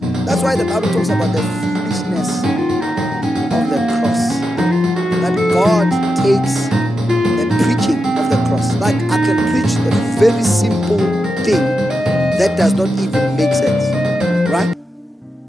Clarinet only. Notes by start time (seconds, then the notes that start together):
0.43 D#4
0.55 F4
0.79 G#4
0.83 G4
0.97 F4
1.09 D#4
1.37 D4
2.16 B3
2.44 C#4
2.57 F4
2.81 D#4
3.22 C#4
3.50 A#3
3.64 C4
3.76 A#3
4.29 C#4
4.57 D#4
4.72 F4
4.95 F#4
5.37 A4
5.65 F4
5.79 D#4
5.91 C4
6.44 C#4
6.72 D#4
7.09 F4
7.50 D#4
7.78 C4
7.92 C#4
8.04 C4
8.57 C4
8.85 C#4
8.99 F4
9.11 D#4
9.64 C#4
10.99 G#4
11.24 A#4
11.52 C5
11.90 D#5
13.14 C5
13.40 D5
13.93 D#5
14.21 C5
14.46 A#4
14.67 A#4